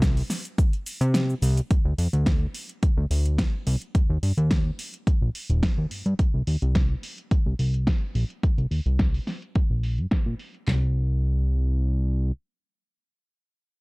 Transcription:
Already playing: C2
0.02 kick, snare, closed hi-hat, shaker
0.17 open hi-hat
0.30 snare, open hi-hat, shaker
0.45 closed hi-hat, shaker
0.58 kick, closed hi-hat, shaker
0.73 closed hi-hat
0.86 open hi-hat, shaker
1.01 C3, closed hi-hat, shaker
1.14 snare, closed hi-hat, shaker
1.30 shaker
1.42 C2, open hi-hat, shaker
1.57 closed hi-hat, shaker
1.71 D2, kick, closed hi-hat
1.85 D2
1.98 F2, open hi-hat
2.13 D2, closed hi-hat
2.26 kick, snare, closed hi-hat
2.54 open hi-hat
2.69 closed hi-hat
2.83 D2, kick, closed hi-hat
2.97 D2
3.11 D2, open hi-hat
3.26 closed hi-hat
3.38 kick, snare, closed hi-hat
3.67 C2, open hi-hat
3.82 closed hi-hat
3.95 D#2, kick, closed hi-hat
4.10 D#2
4.23 G2, open hi-hat
4.37 D#2, closed hi-hat
4.51 kick, snare, closed hi-hat
4.79 open hi-hat
4.94 closed hi-hat
5.07 kick, closed hi-hat
5.22 A#1
5.35 open hi-hat
5.50 D#1, closed hi-hat
5.63 kick, snare, closed hi-hat
5.78 D#2
5.91 G2, open hi-hat
6.06 G2, closed hi-hat
6.19 C2, kick, closed hi-hat
6.34 C2
6.47 D#2, open hi-hat
6.62 C2, closed hi-hat
6.75 kick, snare, closed hi-hat
7.03 open hi-hat
7.18 closed hi-hat
7.31 C2, kick, closed hi-hat
7.46 C2
7.59 C2, open hi-hat
7.74 closed hi-hat
7.87 kick, snare, closed hi-hat
8.15 A#1, open hi-hat
8.30 closed hi-hat
8.43 C2, kick, closed hi-hat
8.58 C2, closed hi-hat
8.71 D#2, open hi-hat
8.86 C2, closed hi-hat
8.99 kick, snare, closed hi-hat
9.14 open hi-hat
9.27 snare, open hi-hat
9.42 closed hi-hat
9.55 kick, closed hi-hat
9.70 A#1
9.83 open hi-hat
9.98 G2, closed hi-hat
10.11 kick, snare, closed hi-hat
10.26 A#2
10.39 open hi-hat
10.54 closed hi-hat
10.67 C2, snare, clap, floor tom

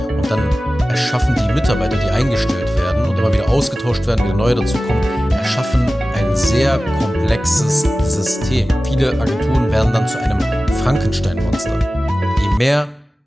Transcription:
Already playing: B3 D4 A4 C#5
0.09 C#2 D4 A4 D5
0.23 B4, snare, closed hi-hat
0.37 D2 D4 A4 C#5
0.51 D4 A4 C#5, kick, snare, closed hi-hat
0.66 D2
0.79 B2 F#5, muted clean electric guitar stroke, kick, closed hi-hat
0.94 D4 A4 C#5
1.07 D4 A4 D5, closed hi-hat
1.22 C#2, kick
1.35 B1 E5, muted clean electric guitar stroke, snare, closed hi-hat
1.49 D4 A4 C#5
1.62 F#1 A3 E4 F#4 A4 C#5 E5 F#5, kick, closed hi-hat
1.77 muted clean electric guitar stroke
1.91 F#1 E4 A4 C#5 E5, closed hi-hat
2.05 muted clean electric guitar stroke
2.20 C#5, muted clean electric guitar stroke, closed hi-hat
2.34 A1 E4 A4 E5
2.49 snare, closed hi-hat
2.62 A1 E4 A4 C#5
2.76 E4 A4 C#5 D5, kick, closed hi-hat
2.90 C#2, muted clean electric guitar stroke
3.04 F#2 C#5, muted clean electric guitar stroke, closed hi-hat
3.19 E4 A4 C#5
3.33 E4 A4 E5, kick, closed hi-hat
3.48 A1, kick, snare
3.61 muted clean electric guitar stroke, snare, closed hi-hat
3.76 E4 A4 C#5
3.89 F#1 E4 A4 E5, closed hi-hat
4.05 muted clean electric guitar stroke
4.18 A1 G3 C#4 F#4 G4 B4 C#5 F#5, kick, closed hi-hat
4.33 muted clean electric guitar stroke
4.46 muted clean electric guitar stroke, closed hi-hat
4.60 B1 G4 C#5 G5, snare
4.74 A4, snare, closed hi-hat
4.89 C#2 G4 C#5 F#5
5.02 G4 C#5 F#5, kick, snare, closed hi-hat
5.17 C#2, muted clean electric guitar stroke
5.30 A2 E5, muted clean electric guitar stroke, kick, closed hi-hat
5.45 G4 C#5 F#5
5.59 G4 C#5 G5, closed hi-hat
5.73 B1, muted clean electric guitar stroke, kick, snare
5.87 A1 C#5, muted clean electric guitar stroke, snare, closed hi-hat
6.01 G4 C#5 F#5
6.15 A1 G3 C#4 F#4 G4 B4 C#5 D5 G5, closed hi-hat
6.30 muted clean electric guitar stroke
6.42 D2 E3 D4 E4 F#4 C#5, kick, closed hi-hat
6.49 F#3
6.58 muted clean electric guitar stroke
6.72 A4, muted clean electric guitar stroke, closed hi-hat
6.86 D2 E4 F#4 D5, snare
7.00 muted clean electric guitar stroke, snare, closed hi-hat
7.15 E2 E4 F#4 C#5
7.28 E4 F#4 B4 C#5, kick, closed hi-hat
7.44 E2
7.56 D3 A4, muted clean electric guitar stroke, closed hi-hat
7.70 muted clean electric guitar stroke
7.84 F#3 D4 E4 F#4 D5, kick, closed hi-hat
7.99 D2, kick, snare
8.12 muted clean electric guitar stroke, high tom
8.26 E4 F#4 C#5
8.40 F#1 E4 F#4 D5, mid tom
8.56 muted clean electric guitar stroke, floor tom
8.69 B1 B3 D4 A4 C#5, kick, closed hi-hat
8.84 muted clean electric guitar stroke
8.97 muted clean electric guitar stroke, closed hi-hat
9.12 C#2 D4 A4 D5, snare
9.26 A4, muted clean electric guitar stroke, snare, closed hi-hat
9.40 D2 D4 A4 C#5
9.54 D4 A4 C#5, kick, closed hi-hat
9.68 D2
9.82 B2 F#5, muted clean electric guitar stroke, kick, closed hi-hat
9.96 D4 A4 C#5
10.09 D4 A4 D5, closed hi-hat
10.24 C#2, muted clean electric guitar stroke, kick
10.38 B1 E5, muted clean electric guitar stroke, snare, closed hi-hat
10.52 D4 A4 C#5
10.66 F#1 A3 E4 F#4 A4 C5 E5, kick, closed hi-hat
10.71 F#5
10.75 C#5
10.95 F#1 E4 A4 C#5, closed hi-hat
11.10 muted clean electric guitar stroke
11.24 muted clean electric guitar stroke, closed hi-hat
11.37 A1 E4 A4 E5, snare
11.52 E5, muted clean electric guitar stroke, snare, closed hi-hat
11.66 A1 E4 A4 C#5
11.80 E4 A4 C#5, kick, closed hi-hat
11.94 C#2, muted clean electric guitar stroke
12.08 F#2 B5, muted clean electric guitar stroke, closed hi-hat
12.22 E4 A4 C#5
12.37 E4 A4 E5, kick, closed hi-hat
12.52 A1, kick, snare

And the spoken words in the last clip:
und dann erschaffen die Mitarbeiter, die eingestellt werden und immer wieder ausgetauscht werden, wieder neue dazukommen, erschaffen ein sehr komplexes System. Viele Agenturen werden dann zu einem Frankenstein-Monster. Je mehr